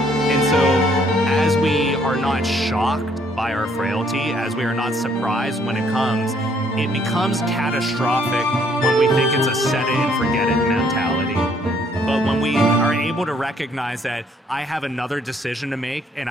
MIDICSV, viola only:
0, 0, Header, 1, 2, 480
1, 0, Start_track
1, 0, Key_signature, -2, "major"
1, 0, Tempo, 578035
1, 911, Time_signature, 2, 2, 24, 8
1, 4283, Tempo, 563910
1, 9563, Tempo, 594648
1, 11851, End_track
2, 0, Start_track
2, 0, Title_t, "Viola"
2, 0, Program_c, 0, 41
2, 0, Note_on_c, 0, 60, 70
2, 893, Note_off_c, 0, 60, 0
2, 898, Note_on_c, 0, 58, 66
2, 1377, Note_off_c, 0, 58, 0
2, 1384, Note_on_c, 0, 58, 58
2, 1872, Note_on_c, 0, 57, 52
2, 1885, Note_off_c, 0, 58, 0
2, 2685, Note_off_c, 0, 57, 0
2, 2853, Note_on_c, 0, 58, 50
2, 3328, Note_on_c, 0, 62, 52
2, 3340, Note_off_c, 0, 58, 0
2, 3681, Note_on_c, 0, 60, 45
2, 3693, Note_off_c, 0, 62, 0
2, 3796, Note_off_c, 0, 60, 0
2, 3801, Note_on_c, 0, 58, 54
2, 4270, Note_off_c, 0, 58, 0
2, 4280, Note_on_c, 0, 55, 55
2, 4767, Note_on_c, 0, 57, 60
2, 4780, Note_off_c, 0, 55, 0
2, 5247, Note_on_c, 0, 60, 61
2, 5260, Note_off_c, 0, 57, 0
2, 5604, Note_off_c, 0, 60, 0
2, 5609, Note_on_c, 0, 57, 54
2, 5657, Note_off_c, 0, 57, 0
2, 5727, Note_on_c, 0, 55, 66
2, 6194, Note_off_c, 0, 55, 0
2, 6199, Note_on_c, 0, 53, 65
2, 6430, Note_off_c, 0, 53, 0
2, 6435, Note_on_c, 0, 65, 70
2, 6503, Note_off_c, 0, 65, 0
2, 6683, Note_on_c, 0, 62, 77
2, 7401, Note_on_c, 0, 69, 91
2, 7414, Note_off_c, 0, 62, 0
2, 7642, Note_on_c, 0, 67, 79
2, 7655, Note_off_c, 0, 69, 0
2, 8112, Note_on_c, 0, 63, 81
2, 8125, Note_off_c, 0, 67, 0
2, 8231, Note_on_c, 0, 60, 70
2, 8243, Note_off_c, 0, 63, 0
2, 8345, Note_off_c, 0, 60, 0
2, 8350, Note_on_c, 0, 62, 85
2, 8469, Note_on_c, 0, 60, 73
2, 8482, Note_off_c, 0, 62, 0
2, 8584, Note_on_c, 0, 58, 87
2, 8597, Note_off_c, 0, 60, 0
2, 9066, Note_on_c, 0, 60, 85
2, 9079, Note_off_c, 0, 58, 0
2, 9553, Note_off_c, 0, 60, 0
2, 9558, Note_on_c, 0, 62, 78
2, 9623, Note_off_c, 0, 62, 0
2, 9788, Note_on_c, 0, 58, 73
2, 9852, Note_off_c, 0, 58, 0
2, 10036, Note_on_c, 0, 57, 72
2, 10512, Note_off_c, 0, 57, 0
2, 10529, Note_on_c, 0, 62, 75
2, 10790, Note_off_c, 0, 62, 0
2, 11851, End_track
0, 0, End_of_file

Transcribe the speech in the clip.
And so as we are not shocked by our frailty, as we are not surprised when it comes, it becomes catastrophic when we think it's a set it and forget it mentality. But when we are able to recognize that I have another decision to make and